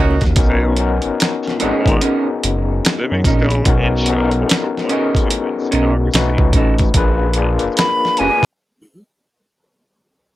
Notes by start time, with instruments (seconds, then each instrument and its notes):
Already playing: analog synth bass C#2, tine electric piano A#3 C#4 D#4 F#4 A#4, clean electric guitar C#4 F#4 A#4, horn section C#4 D#4 F#4
0.21 analog synth bass D#2, kick, snare, closed hi-hat
0.36 analog synth bass B1, tine electric piano B3 C#4 D#4 F#4, kick, closed hi-hat
0.40 tine electric piano A#4
0.76 tine electric piano B3 C#4 D#4, closed hi-hat
0.81 tine electric piano F#4 A#4
1.02 analog synth bass G#1, closed hi-hat
1.20 muted clean electric guitar stroke, snare, closed hi-hat
1.48 snare
1.60 analog synth bass G#1, tine electric piano B3 C#4 D#4 F#4 G#4, clean electric guitar C4 D#4 A#4, closed hi-hat
1.71 clean electric guitar C#4
1.86 analog synth bass G#1, kick, closed hi-hat
2.01 clean electric guitar C#4 D#4 A#4, closed hi-hat
2.43 analog synth bass F#1, closed hi-hat
2.85 snare, closed hi-hat
3.12 analog synth bass F#2
3.24 analog synth bass A#1, clean electric guitar C#4 D#4 A#4, kick, closed hi-hat
3.50 closed hi-hat
3.65 analog synth bass B1, tine electric piano B3 C#4 D#4 F#4 A#4, kick, closed hi-hat
4.06 tine electric piano B3 C#4 D#4, closed hi-hat
4.10 tine electric piano F#4 A4
4.17 tine electric piano A#4
4.31 closed hi-hat
4.49 muted clean electric guitar stroke, snare, closed hi-hat
4.77 snare
4.89 tine electric piano B3 C#4 D#4 F#4, clean electric guitar C#4 D#4 A#4, closed hi-hat
4.93 tine electric piano G#4
5.00 tine electric piano A#4
5.15 kick, closed hi-hat
5.30 closed hi-hat
5.72 analog synth bass B1, clean electric guitar C#4 D#4 A#4, closed hi-hat
6.14 analog synth bass B1, tine electric piano A3 C#4 D#4 F#4 B4, snare, closed hi-hat
6.38 analog synth bass C#2, kick
6.53 analog synth bass A1, clean electric guitar C#4 D#4 A4, kick, closed hi-hat
6.78 kick, closed hi-hat
6.94 analog synth bass A#1, tine electric piano A#3 D4 F4 G#4 B4, kick, closed hi-hat
7.33 tine electric piano A#3 D4 F4, closed hi-hat
7.38 tine electric piano G#4 A#4
7.59 closed hi-hat
7.64 analog synth bass F#1
7.77 flute B5, muted clean electric guitar stroke, snare, closed hi-hat
8.05 snare
8.17 analog synth bass F#1, tine electric piano A#3 D4 F4 G#4 B4, clean electric guitar D4, flute G#5, closed hi-hat
8.21 clean electric guitar G#4 B4